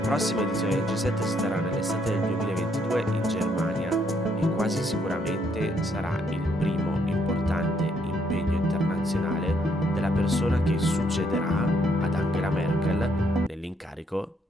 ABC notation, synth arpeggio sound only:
X:1
M:4/4
L:1/16
Q:1/4=89
K:A
V:1 name="Synth arpeggio sound" clef=bass
A,, A, A, E, C, E A,, A, A, E, C, E A,, A, A, E, | C, E A,, A, A, E, C, E A,, A, E, G, C, A,, A, C, | [K:Em] E,, E, E, B,, A,, B, E,, E, E, B,, A,, B, E,, E, E, B,, | A,, B, E,, E, E, B,, A,, B, E,, E, E, B,, A,, B, E,, E, |
E, B,, A,, B, E,, E, E, B,, A,, B, E,, E, E, B,, A,, B, |]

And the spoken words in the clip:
prossima edizione del G7 si terrà nell'estate del 2022 in Germania e quasi sicuramente sarà il primo importante impegno internazionale della persona che succederà ad Angela Merkel nell'incarico